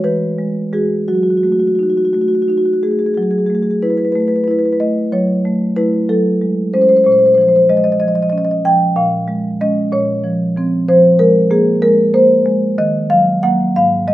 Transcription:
0.04 E3 B4
0.38 G#3
0.73 G#3 F#4 G#4
1.08 F#3 F#4
1.15 F#4
1.23 F#4
1.30 F#4
1.37 F#4
1.43 A3 F#4
1.52 F#4
1.60 F#4
1.67 F#4
1.75 D#4 F#4
1.83 F#4
1.90 F#4
1.97 F#4
2.05 F#4
2.13 A3 F#4
2.21 F#4
2.28 F#4
2.35 F#4
2.42 F#4
2.48 D#4 F#4
2.58 F#4
2.65 F#4
2.73 F#4
2.83 A3 G#4
2.91 G#4
2.99 G#4
3.06 G#4
3.14 F#3 G#4
3.22 G#4
3.31 G#4
3.38 G#4
3.46 A3 G#4
3.55 G#4
3.62 G#4
3.70 G#4
3.82 E4 B4
3.90 B4
3.97 B4
4.05 B4
4.12 A3 B4
4.20 B4
4.28 B4
4.36 B4
4.44 E4 B4
4.51 B4
4.59 B4
4.65 B4
4.73 B4
4.80 A3 D#5
5.12 F#3 C#5
5.45 A3
5.76 A3 E4 B4
6.09 F#3 A4
6.41 G#3
6.74 G#3 C#4 C5
6.81 C5
6.89 C5
6.97 C5
7.04 A#2 C5
7.12 C5
7.19 C5
7.26 C5
7.34 F3 C5
7.41 C5
7.48 C5
7.56 C5
7.69 G#3 D#5
7.77 D#5
7.84 D#5
7.92 D#5
8.00 F3 D#5
8.08 D#5
8.15 D#5
8.22 D#5
8.29 C#4 D#5
8.38 D#5
8.45 D#5
8.51 D#5
8.65 F3 G5
8.96 A#2 F5
9.28 G#3
9.61 G#3 C#4 D#5
9.92 A#2 C#5
10.24 F3
10.56 F3 C4
10.88 F3 C5
11.19 G#3 A#4
11.51 A#3 G#4
11.82 G#3 A#4
12.14 A#3 C5
12.46 G#3
12.78 D#3 D#5
13.10 F#3 F5
13.43 F#3 A#3 F#5
13.76 G#2 F5
14.08 G#3 D#5

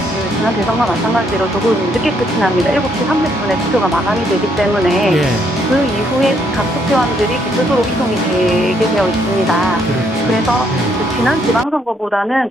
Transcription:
Already playing: E1 E2 B2 E3
0.12 E1 E2 B2 E3
0.21 kick
0.28 E1 E2 B2 E3, snare, crash
0.45 E1 E2 B2 E3
0.62 E1 E2 B2 E3, kick, crash
0.78 E1 E2 B2 E3
0.87 kick
0.94 C#1 E2 B2 E3, snare, crash
1.11 B0 B1 F#2 B2
1.28 B0 B1 F#2 B2, kick, crash
1.45 B0 B1 F#2 B2
1.53 kick
1.61 B0 B1 F#2 B2, snare, crash
1.76 B0 B1 F#2 B2
1.94 B0 B1 F#2 B2, kick, crash
2.10 B0 B1 F#2 B2
2.19 kick
2.26 B0 B1 F#2 B2, snare, crash
2.42 B0 B1 F#2 B2
2.59 C#1 C#2 G#2 C#3, kick, crash
2.76 C#1 C#2 G#2 C#3
2.85 kick
2.92 C#1 C#2 G#2 C#3, snare, crash
3.09 C#1 C#2 G#2 C#3
3.26 C#1 C#2 G#2 C#3, kick, crash
3.41 C#1 C#2 G#2 C#3
3.51 kick
3.58 C#1 C#2 G#2 C#3, snare, crash
3.74 F#1 F#2 C#3 F#3
3.91 F#1 F#2 C#3 F#3, kick, crash
4.07 F#1 F#2 C#3 F#3
4.16 kick
4.24 F#1 F#2 C#3 F#3, snare, crash
4.40 F#1 F#2 C#3 F#3
4.57 F#1 F#2 C#3 F#3, kick, crash
4.73 F#1 F#2 C#3 F#3
4.82 kick
4.89 F#1 F#2 C#3 F#3, snare, crash
5.06 F#1 F#2 C#3 F#3
5.22 E1 E2 B2 E3, kick, crash
5.39 E1
5.55 E1 E2 B2 E3, snare, open hi-hat
5.72 E1 E2 B2 E3, kick
5.88 E1 E2 B2 E3, kick, open hi-hat
6.21 B1 E2 B2 E3, snare, open hi-hat
6.37 E1 E2 B2 E3, kick
6.53 E1 E2 B2 E3, kick, open hi-hat
6.70 E1
6.85 E1 E2 B2 E3, snare, open hi-hat
7.02 E1 E2 B2 E3, kick
7.18 E2 B2 E3, kick, open hi-hat
7.35 C#2
7.50 A#1 E2 B2 E3, snare, open hi-hat
7.66 A1 A2 E3 A3, kick
7.82 A1 A2 E3 A3, kick, open hi-hat
8.01 A1
8.16 A1 A2 E3 A3, snare, open hi-hat
8.31 A1 A2 E3 A3, kick
8.48 A1 A2 E3 A3, kick, open hi-hat
8.80 E2 A2 E3 A3, snare, open hi-hat
8.96 A1 A2 E3 A3, kick
9.12 A1 A2 E3 A3, kick, open hi-hat
9.31 A1
9.46 A1 A2 E3 A3, snare, open hi-hat
9.62 A1 A2 E3 A3, kick
9.78 A2 E3 A3, kick, open hi-hat
9.97 F#2
10.11 A1 A2 E3 A3, snare
10.27 A1 A2 E3 A3, snare
10.44 B0 B1 F#2 B2, kick, crash
10.61 B0
10.76 B0 B1 F#2 B2, snare, open hi-hat
10.92 B0 B1 F#2 B2, kick
11.09 B0 B1 F#2 B2, kick, open hi-hat
11.42 F#1 B1 F#2 B2, snare, open hi-hat
11.58 B0 B1 F#2 B2, kick

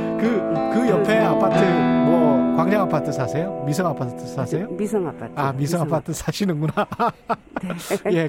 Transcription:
Already playing: A2 E3 A3 C4
0.24 A2
0.55 C4
0.87 E3
1.21 A3
1.51 E2 B2 E3
1.56 G3 B3 E4

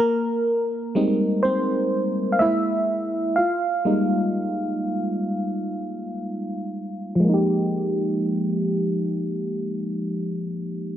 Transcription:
Already playing: A#4
0.00 A#3
0.95 G3 G#3 C4 D#4
1.43 C4 C5
2.32 F5
2.39 G#3 A#3 E4 E5
3.36 F4 F5
3.85 G3 G#3 A#3 D#4
7.15 F3
7.20 G#3
7.25 A#3
7.29 D#4
7.34 G4

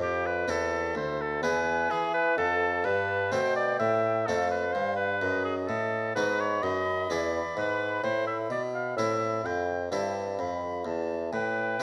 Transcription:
0.00 F2 G4
0.26 B4
0.47 E2 C4 E4 A4 E5
0.95 D2 C5
1.21 A4
1.42 E2 B3 E4 G#4 B4 G#5
1.90 E3 G#4
2.14 B4
2.37 F2 A4 A5
2.84 G2 B4
3.32 B2 A3 C4 A4 C5 G5
3.56 D5
3.79 A2 E5
4.26 F2 A3 C4 A4 F5
4.51 B4
4.73 G2 C5
4.96 B4
5.22 F#2 D#5
5.45 G#4
5.67 A2 A4
6.15 G#2 B3 D#4 F#4 B4 B5
6.41 C#5
6.62 F#2 D#5
7.09 E2 B3 E4 G#4 D5
7.55 G#2 B4
8.03 A2 C5
8.27 E5
8.49 B2 D5
8.75 F5
8.96 A2 C4 E4 A4 E5
9.43 F2 G5
9.91 G2 C4 E4 A4 A5
10.39 F2 B5
10.85 E2 A5
11.32 A2 B4 G5

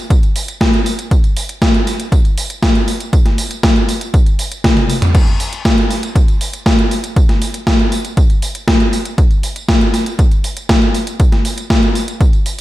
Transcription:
0.10 kick, closed hi-hat, tambourine
0.23 closed hi-hat, tambourine
0.36 open hi-hat, tambourine
0.48 closed hi-hat, tambourine
0.61 kick, snare, closed hi-hat, tambourine
0.74 closed hi-hat, tambourine
0.86 open hi-hat, tambourine
0.99 closed hi-hat, tambourine
1.11 kick, closed hi-hat, tambourine
1.24 closed hi-hat, tambourine
1.37 open hi-hat, tambourine
1.49 closed hi-hat, tambourine
1.62 kick, snare, closed hi-hat, tambourine
1.74 closed hi-hat, tambourine
1.87 snare, open hi-hat, tambourine
2.00 closed hi-hat, tambourine
2.12 kick, closed hi-hat, tambourine
2.25 closed hi-hat, tambourine
2.38 open hi-hat, tambourine
2.50 closed hi-hat, tambourine
2.63 kick, snare, closed hi-hat, tambourine
2.75 closed hi-hat, tambourine
2.88 open hi-hat, tambourine
3.00 closed hi-hat, tambourine
3.13 kick, closed hi-hat, tambourine
3.26 snare, closed hi-hat, tambourine
3.38 open hi-hat, tambourine
3.51 closed hi-hat, tambourine
3.63 kick, snare, closed hi-hat, tambourine
3.76 closed hi-hat, tambourine
3.89 open hi-hat, tambourine
4.01 closed hi-hat, tambourine
4.14 kick, closed hi-hat, tambourine
4.26 closed hi-hat, tambourine
4.39 open hi-hat, tambourine
4.52 closed hi-hat, tambourine
4.64 kick, snare, closed hi-hat, high tom, tambourine
4.77 closed hi-hat, high tom, tambourine
4.89 open hi-hat, tambourine
5.02 closed hi-hat, mid tom, tambourine
5.15 kick, closed hi-hat, crash, tambourine
5.27 closed hi-hat, tambourine
5.40 open hi-hat, tambourine
5.53 closed hi-hat, tambourine
5.65 kick, snare, closed hi-hat, tambourine
5.78 closed hi-hat, tambourine
5.91 snare, open hi-hat, tambourine
6.03 closed hi-hat, tambourine
6.16 kick, closed hi-hat, tambourine
6.28 closed hi-hat, tambourine
6.41 open hi-hat, tambourine
6.53 closed hi-hat, tambourine
6.66 kick, snare, closed hi-hat, tambourine
6.79 closed hi-hat, tambourine
6.91 open hi-hat, tambourine
7.04 closed hi-hat, tambourine
7.16 kick, closed hi-hat, tambourine
7.29 snare, closed hi-hat, tambourine
7.42 open hi-hat, tambourine
7.54 closed hi-hat, tambourine
7.67 kick, snare, closed hi-hat, tambourine
7.79 closed hi-hat, tambourine
7.92 open hi-hat, tambourine
8.05 closed hi-hat, tambourine
8.17 kick, closed hi-hat, tambourine
8.30 closed hi-hat, tambourine
8.42 open hi-hat, tambourine
8.55 closed hi-hat, tambourine
8.68 kick, snare, closed hi-hat, tambourine
8.80 closed hi-hat, tambourine
8.93 open hi-hat, tambourine
9.05 closed hi-hat, tambourine
9.18 kick, closed hi-hat, tambourine
9.31 closed hi-hat, tambourine
9.43 open hi-hat, tambourine
9.56 closed hi-hat, tambourine
9.68 kick, snare, closed hi-hat, tambourine
9.81 closed hi-hat, tambourine
9.94 snare, open hi-hat, tambourine
10.06 closed hi-hat, tambourine
10.19 kick, closed hi-hat, tambourine
10.31 closed hi-hat, tambourine
10.44 open hi-hat, tambourine
10.57 closed hi-hat, tambourine
10.69 kick, snare, closed hi-hat, tambourine
10.82 closed hi-hat, tambourine
10.94 open hi-hat, tambourine
11.07 closed hi-hat, tambourine
11.20 kick, closed hi-hat, tambourine
11.32 snare, closed hi-hat, tambourine
11.45 open hi-hat, tambourine
11.58 closed hi-hat, tambourine
11.70 kick, snare, closed hi-hat, tambourine
11.83 closed hi-hat, tambourine
11.95 open hi-hat, tambourine
12.08 closed hi-hat, tambourine
12.21 kick, closed hi-hat, tambourine
12.33 closed hi-hat, tambourine
12.46 open hi-hat, tambourine

